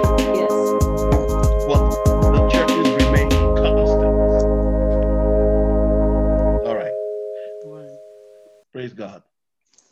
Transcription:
Already playing: G#4 C5 D#5 C6
0.03 G#1 G#3 C4 D#4, kick, cross-stick, shaker
0.18 snare, closed hi-hat, shaker
0.35 shaker
0.49 G#3 C4 D#4, shaker
0.66 shaker
0.80 G#1 G#3 C4 D#4, kick, closed hi-hat, shaker
0.97 shaker
1.12 kick, high timbale, shaker
1.28 G#1 G#3 C4 D#4, shaker
1.43 kick, closed hi-hat, shaker
1.60 shaker
1.74 A#1 G#3 C4 D#4, kick, shaker
1.91 shaker
2.05 G#1 G#3 C4 D#4, kick, closed hi-hat, shaker
2.22 kick, shaker
2.37 kick
2.53 G#3 C4 D#4, snare, shaker
2.68 snare, closed hi-hat, shaker
2.85 snare, shaker
2.99 A#1 G#3 C4 D#4, snare, shaker
3.16 kick, shaker
3.30 G#1 G#3 C4 D#4 G#4 C5 D#5, snare, floor tom, shaker

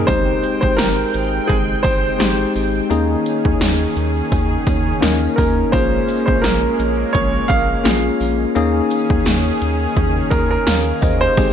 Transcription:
Already playing: A#3 D#4 G#4
0.07 G#1 G#3 C4 D#4 G4 C5 G5, kick, closed hi-hat, tambourine
0.43 closed hi-hat, tambourine
0.61 G#1 C5, kick
0.77 G#1 A#4, snare, closed hi-hat, tambourine
1.14 G#1, closed hi-hat, tambourine
1.47 G#1 G#4, kick, closed hi-hat
1.83 G#1 C5, kick, closed hi-hat, tambourine
2.19 G#1 G#3 C4 D#4 G4, snare, closed hi-hat, tambourine
2.55 G#1, open hi-hat, tambourine
2.90 D#2 D#3 A#3 C#4 D#4 G#4, closed hi-hat, tambourine
3.26 closed hi-hat, tambourine
3.45 D#2, kick
3.61 D#2, snare, closed hi-hat, tambourine
3.96 D#2, closed hi-hat
4.32 D#2, kick, closed hi-hat, tambourine
4.67 D#2, kick, closed hi-hat, tambourine
5.01 D#2 A#3 C#4 D#4 A#4, snare, closed hi-hat, tambourine
5.36 D#2 A#4, kick, open hi-hat, tambourine
5.72 A#1 G#3 A#3 C#4 F4 G#4 C5, kick, closed hi-hat, tambourine
6.08 closed hi-hat, tambourine
6.26 A#1 C5, kick
6.42 A#1 A#4, snare, closed hi-hat, tambourine
6.79 A#1, closed hi-hat, tambourine
7.13 A#1 C#5, kick, closed hi-hat
7.48 A#1 F5, kick, closed hi-hat, tambourine
7.84 A#1 A#3 C#4 F4 G#4, snare, closed hi-hat, tambourine
8.20 A#1, open hi-hat, tambourine
8.55 D#2 D#3 A#3 C#4 D#4 G#4, closed hi-hat, tambourine
8.90 closed hi-hat, tambourine
9.10 D#2, kick
9.25 D#2, snare, closed hi-hat, tambourine
9.62 D#2, closed hi-hat
9.97 D#2, kick, closed hi-hat
10.30 D#2 A#4, kick, closed hi-hat, tambourine
10.51 A#4
10.67 D#2 C#5 F5, snare, closed hi-hat, tambourine
11.01 D#2 C5 D#5, kick, open hi-hat, tambourine
11.21 G4 A#4 C5
11.37 G#1 C3 G#3 C4 D#4 G4 G#4 G5, kick, closed hi-hat, crash, tambourine

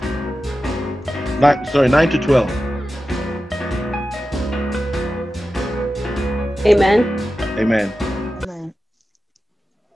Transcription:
Already playing: C5
0.02 C2 G#2 F#3 C4 D#4, kick, snare, closed hi-hat
0.24 A#4
0.43 C2 G#4, snare, closed hi-hat
0.63 F#1 G#2 F#3 C4 D#4, kick, snare, closed hi-hat
1.05 F#1 D#5, snare, closed hi-hat
1.14 G#2 F#3 C4 D#4
1.25 G#1 G#2 F#3 C4 D#4, kick, closed hi-hat
1.48 F#5
1.66 G#1 D#5, snare, closed hi-hat
1.86 C2 G#3 A#3 C4 D#4 F#4, kick, snare, closed hi-hat
2.06 G#2 F#3 C4 D#4
2.27 C2 C#5, snare, closed hi-hat
2.47 C#2 C#3 G#3 B3 F4, kick, closed hi-hat
2.89 snare, closed hi-hat
3.08 F2 C#3 G#3 B3 F4, kick, snare, closed hi-hat
3.50 F2 D#5, snare, closed hi-hat
3.60 C#3 G#3 B3 F4
3.71 B1 C#3 G#3 B3 F4, kick, closed hi-hat
3.94 G#5
4.11 D#5, snare, closed hi-hat
4.31 C#2 G#3 B3 C#4 D#4 F4, kick, snare, closed hi-hat
4.52 C#3 G#3 B3 F4
4.72 C#2 B4, snare, closed hi-hat
4.93 F2 C#3 G#3 B3 F4, kick, snare, closed hi-hat
5.34 F2, snare, closed hi-hat
5.55 B1 C#3 G#3 B3 F4 G#4, kick, snare, closed hi-hat
5.76 B4
5.95 B1 G#4, snare, closed hi-hat
6.05 C#3 G#3 B3 F4
6.16 C#2 C#3 G#3 B3 F4 B4, kick, closed hi-hat
6.38 C#5
6.56 C#2 B4, snare, closed hi-hat
6.77 F2 G#3 B3 C#4 D#4 F4 C#5, kick, snare, closed hi-hat
6.98 C#3 G#3 B3 F4
7.17 F#1, snare, closed hi-hat
7.38 G#1 G#2 F#3 C4 D#4, kick, snare, closed hi-hat
7.42 D#5
7.79 snare, closed hi-hat
8.00 C2 G#2 F#3 C4 D#4, kick, snare, closed hi-hat
8.39 C2, closed hi-hat

